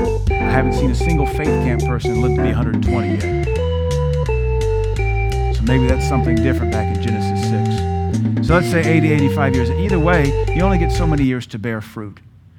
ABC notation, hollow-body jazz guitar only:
X:1
M:4/4
L:1/8
Q:"Swing" 1/4=170
K:Gmix
V:1 name="Hollow-body jazz guitar"
z2 [G,B,FA]3 z3 | [G,B,FA] z4 [D,^F,CE] z2 | z8 | z8 |
z8 | z8 | z8 | z8 |]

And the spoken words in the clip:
I haven't seen a single faith camp person live to be 120 yet. So maybe that's something different back in Genesis 6. So let's say 80, 85 years. Either way, you only get so many years to bear fruit.